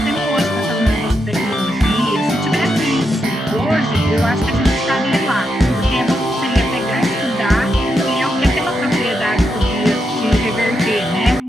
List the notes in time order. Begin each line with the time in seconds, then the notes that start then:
Already playing: D2 A2 D3 F5
0.16 D3 A3 D4 D5
0.38 G2 D3 G3 D5, snare, open hi-hat, tambourine
0.62 A2 E3 A3, tambourine
0.86 D2 A2 D3, kick, open hi-hat, tambourine
1.10 D2 A2, kick, tambourine
1.33 C3 G3, snare, open hi-hat, tambourine
1.37 C4
1.53 D6
1.58 tambourine
1.80 D2 A2 D3 D6, kick, open hi-hat, tambourine
2.00 C6
2.05 D3 A3 D4, tambourine
2.16 A5
2.28 G2 D3 G3 F#5, snare, tambourine
2.52 A2 E3 A3, snare, tambourine
2.64 snare
2.76 D2 A2 D3, snare, crash, tambourine
3.00 D2 A2, snare, tambourine
3.12 snare
3.23 C3 G3 C4, high tom, tambourine
3.47 high tom, tambourine
3.59 mid tom
3.70 D2 A2, mid tom
3.74 D3
3.95 D3 A3 D4, mid tom, tambourine
4.06 mid tom
4.18 G2 D3 G3, mid tom, tambourine
4.41 A2 E3 A3, floor tom, tambourine
4.54 floor tom
4.64 C3 G3 C4 E4, kick, snare, crash
4.68 G4 C5
5.11 C3 G3 C4 E4 G4, snare, open hi-hat
5.16 C5
5.61 kick, snare, open hi-hat
5.82 E4 G4 C5, kick
5.87 C4
6.07 C4 E4 G4, snare, open hi-hat
6.12 C5
6.32 E4 G4 C5
6.37 C4
6.56 C3 G3 C4 E4, kick, snare, open hi-hat
6.60 G4 C5
7.03 C3 G3 C4 E4, snare, open hi-hat
7.08 G4 C5
7.50 kick, snare, open hi-hat
7.73 E4 G4 C5, kick
7.78 C4
7.97 C4 E4, snare, open hi-hat
8.02 G4 C5
8.22 E4 G4 C5
8.26 C4
8.45 B2 F#3 B3, kick, snare, open hi-hat
8.49 D4 F#4 B4
8.91 B2 F#3 B3 D4, snare, open hi-hat
8.95 F#4 B4
9.39 kick, snare, open hi-hat
9.61 D4 F#4 B4, kick
9.66 B3
9.85 B3 D4 F#4, snare, open hi-hat
9.90 B4
10.08 D4 F#4 B4
10.13 B3
10.31 B2 F#3 B3 D4 F#4, kick, snare, open hi-hat
10.36 B4
10.78 B2 F#3 B3 D4, snare, open hi-hat
10.82 F#4 B4
11.26 kick, snare, open hi-hat